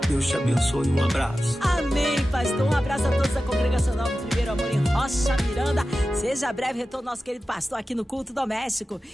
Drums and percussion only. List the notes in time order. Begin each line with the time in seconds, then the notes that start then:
0.03 kick, snare, clap, closed hi-hat
0.30 closed hi-hat
0.57 kick, closed hi-hat
0.84 closed hi-hat
1.10 kick, snare, clap, closed hi-hat
1.37 closed hi-hat
1.64 kick, closed hi-hat, tambourine
1.91 closed hi-hat, tambourine
2.18 kick, snare, clap, closed hi-hat, tambourine
2.45 closed hi-hat
2.71 kick, closed hi-hat, tambourine
2.98 closed hi-hat, tambourine
3.24 kick, snare, clap, closed hi-hat, tambourine
3.52 closed hi-hat, tambourine
3.78 kick, closed hi-hat, tambourine, shaker
3.92 shaker
4.05 closed hi-hat, tambourine, shaker
4.18 shaker
4.32 kick, snare, clap, closed hi-hat, tambourine, shaker
4.45 shaker
4.59 closed hi-hat, tambourine, shaker
4.72 shaker
4.86 kick, closed hi-hat, shaker
4.99 shaker
5.12 closed hi-hat, tambourine, shaker
5.26 shaker
5.39 kick, snare, clap, closed hi-hat, tambourine, shaker
5.53 shaker
5.66 closed hi-hat, tambourine, shaker
5.79 shaker
5.93 kick, floor tom, tambourine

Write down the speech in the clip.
Deus te abençoe. Um abraço. Amém, pastor. Um abraço a todos da congregacional do Primeiro Amor em Rocha Miranda. Seja breve retorno nosso querido pastor aqui no culto doméstico.